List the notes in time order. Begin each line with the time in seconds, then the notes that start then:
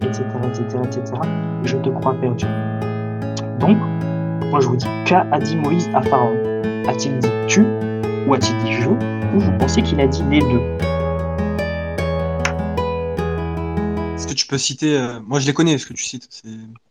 0.01 A2 G#3
0.43 G#4
0.84 C#4
1.23 E3 G#3
1.64 C#4
2.02 G#4
2.42 A2 G#3
2.82 G#4
3.22 C#4
3.60 E3 G#3
4.01 C#4
4.41 G#4
4.82 A2 E4
5.41 A3
5.64 G#4
6.03 A2 A4
6.44 E4
6.64 A3
6.84 B4
7.23 A2 A4
7.43 E4
7.62 E4
7.81 A3
8.03 G#4
8.41 A2 E4
8.62 C#4
8.81 C#4
9.00 A3
9.22 G#2
9.40 F#2
9.60 E2 G#3 E4 G#4
9.80 E4
10.01 E4
10.20 G#3
10.40 B4
10.79 E2 C#5
11.00 G#4
11.19 G#4
11.38 G#3
11.59 D5
11.98 E2 C#5
12.19 B3
12.39 B3
12.59 G#3
12.77 B4
13.17 E2 G#4
13.38 E4
13.57 E4
13.77 G#3
13.97 E4